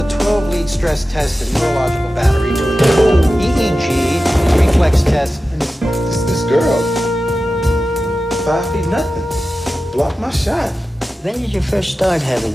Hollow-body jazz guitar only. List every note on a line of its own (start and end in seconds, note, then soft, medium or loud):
0.00 1.53 A#3 soft
2.50 5.80 A#3 soft
2.54 3.54 D4 soft
2.58 3.56 A4 soft
2.58 3.58 C5 soft
3.55 5.81 D4 soft
3.55 5.82 A4 soft
3.59 5.83 C5 soft
5.82 10.13 A#3 medium
5.82 10.14 D4 medium
5.82 10.16 C5 medium